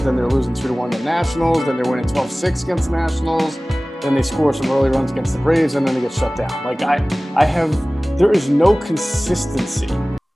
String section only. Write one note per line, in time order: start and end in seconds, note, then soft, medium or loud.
0.00 2.75 D3 medium
0.00 2.72 B3 medium
0.00 2.75 A4 medium
2.78 4.92 E3 medium
2.78 4.92 C#4 medium
2.78 4.92 B4 medium
4.94 7.70 D3 medium
4.94 7.69 B3 medium
4.94 7.70 A4 medium
7.70 9.85 C#3 medium
7.70 10.18 B3 medium
7.70 9.85 E4 medium
9.90 10.18 D3 medium
9.90 10.18 A4 medium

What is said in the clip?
then they're losing two to one the Nationals, then they're winning 12-6 against the Nationals, then they score some early runs against the Braves, and then they get shut down. Like I I have there is no consistency